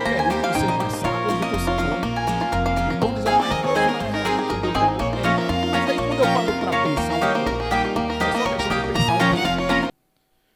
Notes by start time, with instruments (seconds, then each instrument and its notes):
Already playing: five-string banjo G4 A#4, fiddle C5
0.05 upright bass D#2, steel-string acoustic guitar D#3, five-string banjo A#3, mandolin A#5
0.19 mandolin G#5
0.30 steel-string acoustic guitar G3 A#3 D#4 G4, five-string banjo G4, mandolin G5
0.43 five-string banjo A#3, steel-string acoustic guitar D#4 G4, mandolin F5
0.55 upright bass A#1, steel-string acoustic guitar C#3, five-string banjo D#4, mandolin G5
0.68 five-string banjo G3, mandolin D#5
0.80 steel-string acoustic guitar G#2, five-string banjo G4
0.93 five-string banjo D#4
1.04 upright bass A#1, steel-string acoustic guitar A#2, five-string banjo F4, fiddle A#4, mandolin C#5
1.29 steel-string acoustic guitar F3 A#3 C#4 F4, five-string banjo F4
1.42 five-string banjo A#3, steel-string acoustic guitar C#4 F4, mandolin D#5
1.53 upright bass F1, steel-string acoustic guitar F2, five-string banjo F4
1.67 five-string banjo F4, mandolin C#5
1.78 steel-string acoustic guitar F3 A#3 C#4 F4, five-string banjo F4, mandolin F5
1.92 five-string banjo A#3
2.02 upright bass A#1, steel-string acoustic guitar A#2, five-string banjo A#3, fiddle A#4
2.16 mandolin G#5
2.27 steel-string acoustic guitar F3 G#3 C#4 F4, five-string banjo A#3
2.40 steel-string acoustic guitar C#4 F4, five-string banjo F4
2.52 upright bass F1, steel-string acoustic guitar F2, five-string banjo A#4, mandolin F5
2.66 five-string banjo A#3, mandolin F5
2.76 steel-string acoustic guitar F3 G#3 C#4 F4, five-string banjo F4
2.90 steel-string acoustic guitar C#4 F4, five-string banjo A#4
3.01 upright bass G#1, steel-string acoustic guitar G#2, five-string banjo C4
3.26 steel-string acoustic guitar G#3 C4 D#4 G#4, mandolin C4 G#4 D#5 G#5, five-string banjo G#4, fiddle F5
3.39 five-string banjo C4, steel-string acoustic guitar D#4 G#4, fiddle D5
3.51 upright bass D#2, steel-string acoustic guitar D#3, five-string banjo A#4, fiddle D#5
3.64 five-string banjo G#4, fiddle C#5
3.75 steel-string acoustic guitar G#3 C4 D#4 G#4, five-string banjo G#3, mandolin C4 G#4 D#5 G#5, fiddle C5
3.88 steel-string acoustic guitar D#4 G#4, five-string banjo G#4, fiddle A#4
4.00 upright bass G#1, steel-string acoustic guitar G#2, five-string banjo G#4, fiddle C5
4.14 five-string banjo D#4, fiddle A#4
4.25 steel-string acoustic guitar G#3 C4 D#4 G#4, mandolin C4 G#4 D#5 G#5, fiddle G#4, five-string banjo A#4
4.38 fiddle G4, five-string banjo G#4
4.50 upright bass G1, steel-string acoustic guitar G2, fiddle G#4, five-string banjo A#4
4.63 fiddle D#4, five-string banjo D#4
4.74 upright bass G#1, steel-string acoustic guitar G#2, mandolin C4 G#4 D#5 G#5, five-string banjo C4
4.88 five-string banjo D#4
4.99 upright bass A#1, steel-string acoustic guitar A#2, five-string banjo A#3, fiddle C#5
5.13 five-string banjo F4, fiddle C5
5.23 steel-string acoustic guitar F3 A#3 C#4 F4, mandolin C#4 F4 C#5 A#5, five-string banjo F4, fiddle D#5
5.37 five-string banjo A#4, fiddle E5
5.48 upright bass F2, steel-string acoustic guitar F2, five-string banjo F4, fiddle F5
5.63 five-string banjo F4
5.73 steel-string acoustic guitar F3 A#3 C#4 F4, five-string banjo A#3, mandolin C#4 F4 C#5 A#5
5.86 steel-string acoustic guitar C#4 F4, five-string banjo F4, fiddle D#5
5.98 upright bass A#1, steel-string acoustic guitar A#2, five-string banjo A#3, fiddle C#5
6.11 five-string banjo F4, fiddle D#5
6.22 steel-string acoustic guitar F3 A#3 C#4 F4, mandolin C#4 F4 C#5 A#5, five-string banjo F4, fiddle G5
6.35 five-string banjo A#4, fiddle E5
6.47 upright bass F2, steel-string acoustic guitar C3, five-string banjo F4, fiddle F5
6.60 five-string banjo F4, fiddle A#4
6.72 steel-string acoustic guitar C#3, five-string banjo A#3, mandolin C#4 F4 C#5 A#5, fiddle C#5
6.86 five-string banjo F4, fiddle F5
6.97 upright bass D#2, steel-string acoustic guitar D#3, five-string banjo A#3, fiddle G5
7.10 five-string banjo A#4, fiddle F5
7.21 steel-string acoustic guitar G3 A#3 D#4 G4, mandolin A#3 G4 D#5 G5, five-string banjo G4, fiddle C#5
7.35 five-string banjo A#3, steel-string acoustic guitar D#4 G4, fiddle C5
7.46 upright bass A#1, steel-string acoustic guitar A#2, five-string banjo A#4, fiddle A#4
7.60 five-string banjo G4, fiddle G#4
7.71 steel-string acoustic guitar G3 A#3 D#4 G4, five-string banjo G3, mandolin A#3 G4 D#5 G5, fiddle G4
7.85 fiddle F4, five-string banjo G4
7.96 upright bass D#2, steel-string acoustic guitar D#3, five-string banjo A#3, fiddle G4
8.09 fiddle A#4, five-string banjo A#4
8.20 steel-string acoustic guitar G3 A#3 D#4 G4, mandolin A#3 G4 D#5 G5, five-string banjo G4, fiddle C5
8.34 five-string banjo A#3, steel-string acoustic guitar D#4 G4, fiddle D#5
8.45 upright bass C#2, steel-string acoustic guitar A#2, five-string banjo A#4, fiddle C#5
8.59 five-string banjo G4, fiddle A#4
8.70 upright bass C2, steel-string acoustic guitar G3 A#3 D#4 G4, five-string banjo G3, mandolin A#3 G4 D#5 G5
8.84 five-string banjo G4
8.95 upright bass A#1, steel-string acoustic guitar A#2, five-string banjo A#3, fiddle A#5
9.08 fiddle G#5
9.19 steel-string acoustic guitar F3 A#3 C#4 F4, mandolin C#4 F4 C#5 A#5, five-string banjo F4, fiddle G5
9.33 steel-string acoustic guitar C#4 F4, five-string banjo A#4, fiddle F#5
9.44 upright bass F1, steel-string acoustic guitar F2, five-string banjo F4, fiddle F5
9.58 five-string banjo F4, fiddle C#5
9.69 steel-string acoustic guitar F3 A#3 C#4 F4, five-string banjo A#3, mandolin C#4 F4 C#5 A#5, fiddle A#4
9.82 steel-string acoustic guitar C#4 F4, five-string banjo F4, fiddle C5